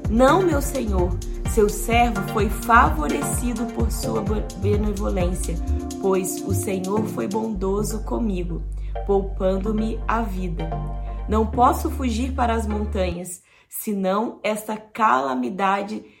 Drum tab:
HH |--x---x---x---x-|--x---x---x---x-|--x---x---x---x-|--x---x---x---x-|
SH |xxxxx-xxxxxxxxxx|xxxxx-xxxxxxxxxx|xxxxx-xxxxxxxxxx|xxxxxxxxxxxxxxxx|
BD |o---o---o---o---|o---o---o---o---|o---o---o---o---|----------------|

HH |----------------|----------------|----------------|
SH |----------------|----------------|----------------|
BD |----------------|----------------|----------------|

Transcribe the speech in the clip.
Não, meu senhor, seu servo foi favorecido por sua benevolência, pois o Senhor foi bondoso comigo, poupando-me a vida. Não posso fugir para as montanhas, senão esta calamidade